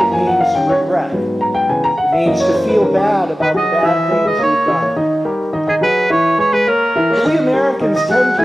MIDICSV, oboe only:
0, 0, Header, 1, 2, 480
1, 0, Start_track
1, 0, Key_signature, 5, "minor"
1, 0, Tempo, 284765
1, 1891, Time_signature, 4, 2, 24, 8
1, 14223, End_track
2, 0, Start_track
2, 0, Title_t, "Oboe"
2, 0, Program_c, 0, 68
2, 5764, Note_on_c, 0, 71, 93
2, 5865, Note_off_c, 0, 71, 0
2, 6016, Note_on_c, 0, 75, 102
2, 6441, Note_off_c, 0, 75, 0
2, 6491, Note_on_c, 0, 76, 110
2, 7142, Note_off_c, 0, 76, 0
2, 7202, Note_on_c, 0, 75, 101
2, 7411, Note_off_c, 0, 75, 0
2, 7461, Note_on_c, 0, 73, 101
2, 8330, Note_off_c, 0, 73, 0
2, 9591, Note_on_c, 0, 68, 91
2, 9694, Note_off_c, 0, 68, 0
2, 9826, Note_on_c, 0, 71, 101
2, 10265, Note_off_c, 0, 71, 0
2, 10303, Note_on_c, 0, 73, 117
2, 10743, Note_off_c, 0, 73, 0
2, 10782, Note_on_c, 0, 73, 111
2, 11015, Note_on_c, 0, 71, 105
2, 11041, Note_off_c, 0, 73, 0
2, 11268, Note_on_c, 0, 70, 107
2, 11293, Note_off_c, 0, 71, 0
2, 12219, Note_off_c, 0, 70, 0
2, 13416, Note_on_c, 0, 75, 98
2, 13523, Note_off_c, 0, 75, 0
2, 13667, Note_on_c, 0, 78, 93
2, 14135, Note_on_c, 0, 80, 100
2, 14161, Note_off_c, 0, 78, 0
2, 14223, Note_off_c, 0, 80, 0
2, 14223, End_track
0, 0, End_of_file